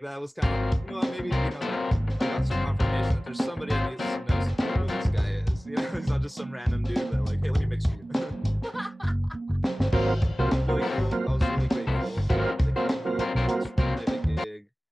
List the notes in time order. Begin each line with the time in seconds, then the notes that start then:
0.42 G#1 F#3 C4 F4 A#4, kick, closed hi-hat, muted conga
0.72 kick, closed hi-hat, muted conga
0.88 muted clean electric guitar stroke, high conga
1.02 muted clean electric guitar stroke, snare, closed hi-hat, muted conga
1.19 muted clean electric guitar stroke, muted fingered electric bass stroke, high conga, low conga
1.31 C2 F#3 C4 F4 A#4, closed hi-hat, muted conga
1.48 muted clean electric guitar stroke, snare
1.61 F3 B3 E4 A4, closed hi-hat, muted conga, high conga, low conga
1.73 F#3 C4 F4 A#4
1.91 G#1, muted clean electric guitar stroke, kick, closed hi-hat, high conga
2.08 muted clean electric guitar stroke, snare
2.20 F#3 C4 F4 A#4, snare, closed hi-hat, high conga
2.37 C2, muted clean electric guitar stroke
2.50 F#1 F#3 C4 F4 C5, closed hi-hat, muted conga, low conga
2.67 G1, muted clean electric guitar stroke
2.79 G#1 F#3 C4 F4 A#4, kick, closed hi-hat, muted conga
3.10 kick, closed hi-hat, muted conga
3.26 muted clean electric guitar stroke, high conga
3.39 muted clean electric guitar stroke, snare, closed hi-hat, muted conga
3.56 muted fingered electric bass stroke, muted clean electric guitar stroke, high conga, low conga
3.70 G#1 F#3 C4 F4 C5, closed hi-hat
3.87 muted clean electric guitar stroke
3.99 F#3 C4 F4 A#4, closed hi-hat, muted conga, high conga, low conga
4.16 muted clean electric guitar stroke
4.29 F#1 F#3 C4 F4 A#4, kick, closed hi-hat, high conga
4.46 muted clean electric guitar stroke, snare
4.58 F#3 C4 F4 A#4, muted fingered electric bass stroke, snare, closed hi-hat, muted conga, high conga
4.75 F#1, muted clean electric guitar stroke, kick
4.88 F#3 C4 F4 A#4, closed hi-hat, muted conga, low conga
5.05 G1, muted clean electric guitar stroke, kick
5.18 G#1, kick, closed hi-hat, muted conga
5.47 kick, closed hi-hat, muted conga
5.65 high conga
5.77 snare, closed hi-hat, muted conga
5.94 muted fingered electric bass stroke, high conga, low conga
6.07 C2, closed hi-hat, muted conga
6.37 closed hi-hat, muted conga, high conga, low conga
6.66 G#1, kick, closed hi-hat, high conga
6.84 snare
6.96 snare, closed hi-hat, muted conga, high conga
7.12 C2
7.25 F#1, closed hi-hat, low conga
7.42 G1
7.55 G#1, kick, closed hi-hat, muted conga
7.85 kick, closed hi-hat
8.02 high conga
8.14 snare, closed hi-hat
8.31 muted fingered electric bass stroke, high conga, low conga
8.44 G#1, closed hi-hat, muted conga
8.62 snare
8.74 high conga, low conga
9.03 F#1, muted conga, high conga
9.33 muted fingered electric bass stroke, muted conga, high conga
9.49 F#1, high conga
9.63 snare, muted conga, low conga
9.80 G1, snare
9.92 G#1 F#3 A#3 C4 F4 A#4, kick, crash, muted conga
10.09 muted clean electric guitar stroke
10.22 muted clean electric guitar stroke, kick, closed hi-hat, muted conga
10.39 C2 F#3 A#3 C4 F4 C5, high conga
10.51 C2, muted clean electric guitar stroke, snare, closed hi-hat, muted conga
10.68 F#3 A#3 C4 F4, muted clean electric guitar stroke, high conga, low conga
10.82 F#3 C4 F4 A#4, open hi-hat
10.98 G#1, muted clean electric guitar stroke
11.11 F#3 A#3 C4 F4, muted clean electric guitar stroke, closed hi-hat, muted conga, high conga, low conga
11.28 C2
11.40 F#3 C4 F4 C5, kick, closed hi-hat, muted conga, high conga
11.57 C2, muted clean electric guitar stroke, snare
11.70 muted clean electric guitar stroke, snare, closed hi-hat, muted conga, high conga
11.87 C2 F#3 C4 F4 A#4, high conga
12.00 C4 F4, muted clean electric guitar stroke, open hi-hat, muted conga, low conga
12.16 G1, muted clean electric guitar stroke
12.29 G#1 F#3 A#3 C4 F4 A#4, kick, closed hi-hat, muted conga
12.59 C2, muted clean electric guitar stroke, kick, closed hi-hat, muted conga
12.76 F#3 A#3 C4 F4 C5, high conga
12.89 muted clean electric guitar stroke, snare, closed hi-hat, muted conga
13.05 F#3 A#3 C4 F4, muted clean electric guitar stroke, high conga, low conga
13.18 F#3 C4 F4 A#4, muted fingered electric bass stroke, closed hi-hat
13.35 B1 F#3 C4 F4 A#4, snare
13.48 F#3 A#3 C4 F4, muted clean electric guitar stroke, closed hi-hat, muted conga, high conga, low conga
13.64 muted fingered electric bass stroke, muted clean electric guitar stroke
13.77 C2 F#3 C4 F4 A#4, kick, closed hi-hat, muted conga, high conga
13.95 muted clean electric guitar stroke, snare
14.07 muted fingered electric bass stroke, muted clean electric guitar stroke, snare, closed hi-hat, muted conga, high conga
14.24 D#2, kick
14.37 F#3 C4 F4 A#4, open hi-hat, muted conga, low conga